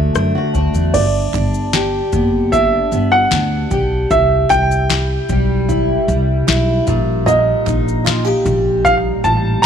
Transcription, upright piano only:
0.94 D5
2.52 E5
3.12 F#5
4.11 E5
4.50 G5
7.26 D#5
8.85 F5
9.24 A5

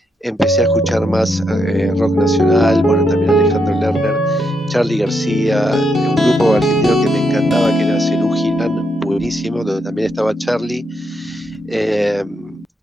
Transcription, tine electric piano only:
0.40 F#2
0.62 E3
0.84 F#2
1.06 F#3
1.29 F#2
1.51 A3
1.73 F#2
1.95 C#4
2.18 F#2
2.40 E3
2.62 F#2
2.84 F#3
3.06 F#2
3.29 A3
3.51 F#2
3.73 C#4
3.95 C#3
4.18 E3
4.40 C#3
4.84 C#3
5.06 B3
5.29 C#3
5.51 C#4
5.73 C#3
5.95 E3
6.17 C#3
6.40 G#3
6.62 C#3
6.84 B3
7.06 C#3
7.29 C#4
7.45 E3
7.49 G#3
7.53 B3
7.57 C#4

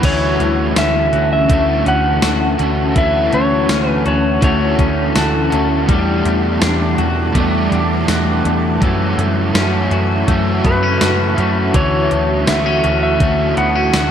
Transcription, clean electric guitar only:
Already playing: B3 E4 F#4
0.03 E3
0.40 A3
0.76 C#4
1.13 F#4
1.50 A3
1.86 C#4
2.23 F#4
2.60 A3
2.96 E3
3.33 A3
3.70 C#4
4.06 F#4
4.42 A3
4.79 C#4
5.16 F#4
5.52 A3
5.88 G3
6.25 A3
6.62 D4
6.98 F#4
7.35 A3
7.72 D4
8.08 F#4
8.45 A3
8.81 E3
9.18 A3
9.55 C#4
9.92 F#4
10.28 A3
10.65 B3
10.83 C#4
11.01 F#4
11.37 A3
11.74 E3
12.11 A3
12.47 B3
12.66 C#4
12.84 F#4
13.21 A3
13.57 B3
13.75 C#4
13.94 F#4

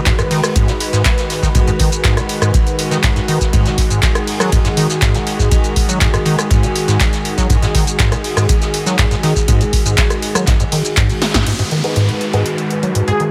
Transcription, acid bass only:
0.06 G#2
0.19 G#2
0.31 D#3
0.56 G#2
0.68 B2
0.93 G#2
1.43 D#3
1.55 G#2
1.67 G#2
1.80 D#3
2.04 G#2
2.17 B2
2.42 G#2
2.91 D#3
3.04 G#2
3.16 G#2
3.28 D#3
3.53 G#2
3.66 B2
3.90 G#2
4.40 F#3
4.52 G#2
4.65 G#2
4.77 D#3
5.02 G#2
5.14 B2
5.39 G#2
5.89 F#3
6.01 G#2
6.13 G#2
6.26 D#3
6.51 G#2
6.63 B2
6.88 G#2
7.38 F#3
7.50 G#2
7.62 G#2
7.75 D#3
7.99 G#2
8.12 B2
8.37 G#2
8.86 F#3
8.99 G#2
9.11 G#2
9.23 D#3
9.48 G#2
9.61 B2
9.85 G#2
10.35 F#3
10.47 G#2
10.60 G#2
10.72 D#3
10.97 G#2
11.10 B2
11.34 G#2
11.47 G#2
11.59 G#2
11.72 D#3
11.96 G#2
12.09 B2
12.34 G#2
12.83 F#3
12.95 G#2
13.08 G#2
13.20 D#3

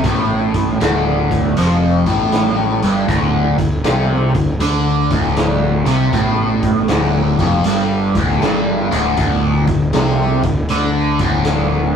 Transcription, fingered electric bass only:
0.05 A1
0.81 D1
1.58 F1
2.07 A1
2.84 G1
3.10 D1
3.59 D1
3.84 C2
4.35 D1
4.60 D2
5.11 D1
5.84 C2
6.13 A1
6.90 D1
7.40 F1
7.65 G1
8.15 D1
8.41 G1
8.93 D1
9.18 D1
9.68 D1
9.93 C2
10.44 D1
10.70 D2
11.20 D1

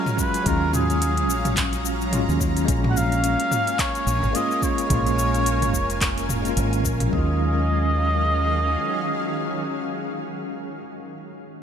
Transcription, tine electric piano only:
Already playing: F#3 G#3 C#4 F4
0.17 F#3 G#3 C#4 F4
0.41 F#3 G#3
0.47 C#4 F4
2.10 F#3 G#3 C#4 F4
2.39 F#3 G#3 C#4 F4
2.65 G#3 A#3
2.69 C#4 F4
4.33 G#3 A#3 C#4 F4
4.61 G#3 A#3 C#4 F4
4.87 G#3 A#3
4.92 C#4 F4
6.42 G#3 A#3
6.47 C#4 F4
7.07 F#3
7.11 G#3 C#4
7.18 F4

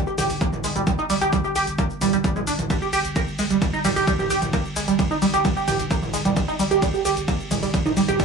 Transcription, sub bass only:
0.07 G1
0.18 G1
0.30 G1
0.53 G1
0.64 G1
0.76 G1
0.99 G1
1.10 G1
1.21 G1
1.44 G1
1.55 G1
1.67 G1
1.90 G1
2.01 G1
2.13 G1
2.36 G1
2.47 G1
2.59 G1
2.82 G1
2.93 G1
3.05 G1
3.27 G1
3.39 G1
3.50 G1
3.73 G1
3.84 G1
3.96 G1
4.19 G1
4.30 G1
4.42 G1
4.65 G1
4.76 G1
4.88 G1
5.11 G1
5.22 G1
5.34 G1
5.57 G1
5.68 G1
5.79 G1
6.02 G1
6.14 G1
6.25 G1
6.48 G1
6.59 G1
6.71 G1
6.94 G1
7.05 G1
7.17 G1
7.40 G1
7.51 G1
7.63 G1
7.86 G1
7.97 G1
8.08 G1

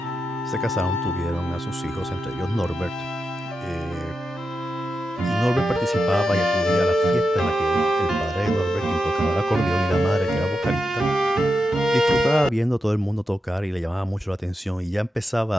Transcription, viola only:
0.04 E4
3.50 F4
3.92 D4
4.36 E4
5.20 F4
5.57 G4
5.75 A#4
5.93 A4
6.13 G4
6.30 F4
6.66 A4
7.39 G4
8.09 F4
8.46 A4
8.81 G4
9.55 F4
9.91 A4
10.28 A#4
10.63 F4
11.00 G4
11.37 A4
11.73 A#4
12.44 A4

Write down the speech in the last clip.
Se casaron, tuvieron a sus hijos, entre ellos Norbert. Eh, y Norbert participaba y acudía a la fiesta en la que el padre de Norbert, quien tocaba el acordeón, y la madre, que era vocalista, disfrutaba viendo todo el mundo tocar y le llamaba mucho la atención y ya empezaba